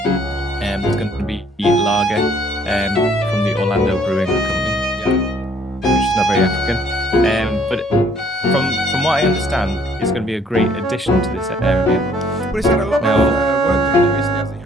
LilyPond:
<<
  \new Staff \with { instrumentName = "Violin" } { \time 4/4 \key cis \mixolydian \tempo 4 = 115 fis''2 r4 gis''4 | fis''4 fis''8 e''8 \tuplet 3/2 { d''4 b'8~ b'8 cis''4 } | dis''2 r4 gis''4 | fis''4 fis''8. dis''16 cis''4 r8 fis''8~ |
fis''2. r4 | \key fis \minor r1 | r1 | }
  \new Staff \with { instrumentName = "Bandoneon" } { \time 4/4 \key cis \mixolydian r1 | r1 | r1 | r1 |
r1 | \key fis \minor <a a'>8 <cis' cis''>8 <b b'>8 <a a'>8 <cis' cis''>8 <b b'>8 <a a'>8 <b b'>8 | <cis' cis''>8 <d' d''>16 <cis' cis''>2~ <cis' cis''>8. r8 | }
  \new Staff \with { instrumentName = "Nylon-string guitar" } { \time 4/4 \key cis \mixolydian <cis fis cis' fis' gis'>8 r4 <cis eis gis cis' eis'>8 r4 <cis eis gis cis' eis'>8 r8 | <d a d' fis'>8 r4 <d a d' fis'>8 r4 <d a d' fis'>8 r8 | <bis, dis gis bis fis'>8 r4 <bis, dis gis bis fis'>8 r4 <bis, dis gis bis fis'>8 r8 | <cis fis ais cis' fis'>8 r4 <cis gis b eis' gis'>8 r4 <cis gis b eis' gis'>8 r8 |
<cis fis ais cis' fis'>8 r4 <cis fis ais cis' fis'>8 r4 <cis fis ais cis' fis'>8 r8 | \key fis \minor <cis fis a cis' fis'>8 r8 <cis fis a cis' fis'>8 r4 <b, fis b d' fis'>8 r4 | <cis e a cis' fis'>8 r8 <cis e a cis' fis'>8 r4 <cis eis gis cis' eis'>8 r4 | }
  \new Staff \with { instrumentName = "Double bass" } { \clef bass \time 4/4 \key cis \mixolydian cis,4. gis,,8 cis,8 r8 gis,,8 bis,,8 | d,4. a,,4. d,8 r8 | bis,,4. bis,,4. bis,,8 b,,8 | cis,4. cis,8 cis,8 r8 gis,,8 r8 |
fis,,4. cis,4. fis,,8 r8 | \key fis \minor fis,,8 r8 cis,8 r8 b,,8 fis,,4. | cis,8 r8 cis,8 r8 cis,8 gis,,4. | }
>>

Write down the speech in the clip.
Um, there's going to be lager um, from the Orlando Brewing Company, Yeah. which is not very African. Um, but from from what I understand, it's going to be a great addition to this area. Well, it's had a lot Now- of uh, work done on it recently, hasn't it,